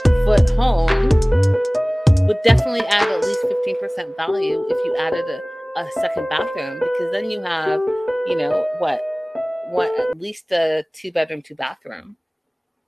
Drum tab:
HH |x--xx-----xx-x-x|x--xx---x--x--ox|----------------|----------------|
CP |--------x-------|------------x---|----------------|----------------|
SD |----------------|----------r-----|----------------|----------------|
BD |o--o------o-----|---o---o--------|----------------|----------------|

HH |----------------|----------------|
CP |----------------|----------------|
SD |----------------|----------------|
BD |----------------|----------------|